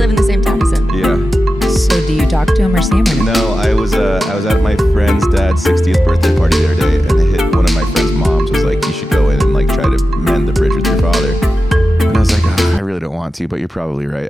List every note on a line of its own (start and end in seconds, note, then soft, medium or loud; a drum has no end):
0.00 0.13 G1 loud
0.00 0.15 D3 medium
0.00 11.67 A3 medium
0.00 0.15 A#3 medium
0.00 0.15 G4 medium
0.17 0.54 F1 loud
0.17 2.46 C3 medium
0.17 2.46 G3 medium
0.17 2.46 F4 medium
0.17 0.42 G4 loud
0.17 kick loud
0.17 closed hi-hat medium
0.17 high woodblock medium
0.46 0.57 A3 medium
0.46 0.58 C4 medium
0.46 0.58 F4 medium
0.46 0.58 G4 medium
0.46 cabasa medium
0.61 0.98 F1 medium
0.61 0.73 E4 medium
0.61 kick loud
0.61 high woodblock medium
0.75 closed hi-hat medium
0.90 high woodblock medium
1.03 2.15 G1 medium
1.03 1.15 A3 medium
1.03 1.15 C4 medium
1.03 1.15 F4 medium
1.03 1.16 F4 medium
1.03 1.16 G4 medium
1.03 cabasa medium
1.33 1.45 G4 medium
1.33 kick medium
1.33 closed hi-hat medium
1.47 high woodblock medium
1.61 1.73 A3 medium
1.61 1.73 C4 medium
1.61 1.73 F4 medium
1.61 1.73 G4 medium
1.61 1.74 A4 medium
1.61 snare medium
1.61 cabasa medium
1.76 kick medium
1.90 2.31 A4 medium
1.90 cross-stick loud
1.90 snare loud
1.90 closed hi-hat medium
1.90 high woodblock medium
2.19 2.44 F1 medium
2.19 2.31 A3 medium
2.19 2.31 C4 medium
2.19 2.31 F4 medium
2.19 2.31 G4 medium
2.19 kick medium
2.19 cabasa medium
2.48 2.85 E1 loud
2.48 4.77 C3 medium
2.48 4.77 E3 medium
2.48 4.77 E4 medium
2.48 2.73 A4 loud
2.48 kick loud
2.48 closed hi-hat medium
2.48 high woodblock medium
2.76 2.88 A3 medium
2.76 2.88 C4 medium
2.76 2.89 E4 medium
2.76 2.89 A4 medium
2.76 cabasa medium
2.91 3.29 E1 loud
2.91 3.04 E4 medium
2.91 kick loud
2.91 high woodblock medium
3.06 snare loud
3.06 closed hi-hat medium
3.20 high woodblock medium
3.34 4.17 E1 medium
3.34 3.46 A3 medium
3.34 3.46 C4 medium
3.34 3.46 E4 medium
3.34 3.47 F4 medium
3.34 3.46 A4 medium
3.34 snare loud
3.34 cabasa medium
3.63 3.76 G4 medium
3.63 kick medium
3.63 closed hi-hat medium
3.78 high woodblock medium
3.92 4.04 A3 medium
3.92 4.04 C4 medium
3.92 4.04 E4 medium
3.92 4.05 A4 medium
3.92 4.04 A4 medium
3.92 cabasa medium
4.21 cross-stick loud
4.21 snare medium
4.21 closed hi-hat medium
4.21 high woodblock medium
4.50 4.75 C2 medium
4.50 4.61 A3 medium
4.50 4.61 C4 medium
4.50 4.62 E4 medium
4.50 4.62 A4 medium
4.50 kick medium
4.50 cabasa medium
4.79 5.16 D2 loud
4.79 9.36 D3 medium
4.79 7.07 C4 medium
4.79 7.07 F4 medium
4.79 5.03 G4 loud
4.79 kick loud
4.79 closed hi-hat medium
4.79 high woodblock medium
5.07 5.19 C4 medium
5.07 5.19 D4 medium
5.07 5.19 F4 medium
5.07 5.20 A4 medium
5.07 cabasa medium
5.22 5.59 D2 loud
5.22 5.34 F4 medium
5.22 kick loud
5.22 high woodblock medium
5.37 cross-stick medium
5.37 closed hi-hat medium
5.51 high woodblock medium
5.65 6.77 E2 medium
5.65 5.77 C4 medium
5.65 5.77 D4 medium
5.65 5.77 F4 medium
5.65 5.78 A4 medium
5.65 5.77 A4 medium
5.65 cabasa medium
5.94 6.07 C5 medium
5.94 kick medium
5.94 closed hi-hat medium
6.09 high woodblock medium
6.23 6.34 C4 medium
6.23 6.35 D4 medium
6.23 6.35 F4 medium
6.23 6.35 G4 medium
6.23 6.35 C5 medium
6.23 snare medium
6.23 cabasa medium
6.37 kick medium
6.52 6.93 A4 medium
6.52 cross-stick loud
6.52 snare loud
6.52 closed hi-hat medium
6.52 high woodblock medium
6.80 7.06 D2 loud
6.80 6.92 C4 medium
6.80 6.92 D4 medium
6.80 6.92 F4 medium
6.80 6.93 A4 medium
6.80 kick loud
6.80 cabasa medium
7.10 7.47 G1 loud
7.10 9.38 A#3 medium
7.10 7.34 G4 loud
7.10 9.38 G4 medium
7.10 kick loud
7.10 closed hi-hat medium
7.10 high woodblock medium
7.38 7.50 A#3 medium
7.38 7.50 D4 medium
7.38 7.50 G4 medium
7.38 7.50 A4 medium
7.38 cabasa medium
7.53 7.90 G1 medium
7.53 7.65 E4 medium
7.53 kick loud
7.53 high woodblock medium
7.67 snare loud
7.67 closed hi-hat medium
7.82 high woodblock medium
7.96 8.79 G1 medium
7.96 8.08 A#3 medium
7.96 8.08 D4 medium
7.96 8.08 F4 medium
7.96 8.08 G4 medium
7.96 8.08 A4 medium
7.96 snare loud
7.96 cabasa medium
8.25 8.37 G4 medium
8.25 kick medium
8.25 closed hi-hat medium
8.40 high woodblock medium
8.53 8.65 A#3 medium
8.53 8.65 D4 medium
8.53 8.66 G4 medium
8.53 8.66 A4 medium
8.53 cabasa medium
8.83 cross-stick loud
8.83 snare medium
8.83 closed hi-hat medium
8.83 high woodblock medium
9.11 9.36 G1 loud
9.11 9.23 A#3 medium
9.11 9.23 D4 medium
9.11 9.23 G4 medium
9.11 9.24 A4 medium
9.11 9.23 A4 medium
9.11 kick medium
9.11 cabasa medium
9.40 9.78 F1 loud
9.40 12.78 C3 medium
9.40 11.69 G3 medium
9.40 11.69 F4 medium
9.40 9.65 G4 loud
9.40 kick loud
9.40 closed hi-hat medium
9.40 high woodblock medium
9.69 9.81 A3 medium
9.69 9.81 C4 medium
9.69 9.81 F4 medium
9.69 9.81 G4 medium
9.69 cabasa medium
9.84 10.21 F1 loud
9.84 9.96 E4 medium
9.84 kick loud
9.84 high woodblock medium
9.98 closed hi-hat medium
10.13 high woodblock medium
10.26 11.38 G1 medium
10.26 10.38 A3 medium
10.26 10.38 C4 medium
10.26 10.39 F4 medium
10.26 10.39 G4 medium
10.26 cabasa medium
10.56 10.68 G4 medium
10.56 kick medium
10.56 closed hi-hat medium
10.70 high woodblock medium
10.84 10.96 A3 medium
10.84 10.96 C4 medium
10.84 10.96 F4 medium
10.84 10.97 G4 medium
10.84 10.97 A4 medium
10.84 snare medium
10.84 cabasa medium
10.99 kick medium
11.13 11.54 A4 medium
11.13 cross-stick loud
11.13 snare loud
11.13 closed hi-hat medium
11.13 high woodblock medium
11.42 11.67 F1 medium
11.42 11.54 A3 medium
11.42 11.54 C4 medium
11.42 11.54 F4 medium
11.42 11.54 G4 medium
11.42 kick loud
11.42 cabasa medium
11.71 12.08 E2 loud
11.71 12.78 E3 medium
11.71 12.78 A3 medium
11.71 12.78 E4 medium
11.71 11.96 A4 loud
11.71 kick loud
11.71 closed hi-hat medium
11.71 high woodblock medium
12.00 12.11 A3 medium
12.00 12.12 C4 medium
12.00 12.12 E4 medium
12.00 12.12 A4 medium
12.00 cabasa medium
12.15 12.52 E2 loud
12.15 12.27 E4 medium
12.15 kick loud
12.15 high woodblock medium
12.29 snare loud
12.29 closed hi-hat medium
12.44 high woodblock medium
12.57 12.78 E2 medium
12.57 12.69 A3 medium
12.57 12.69 C4 medium
12.57 12.69 E4 medium
12.57 12.70 F4 medium
12.57 12.70 A4 medium
12.57 snare loud
12.57 cabasa medium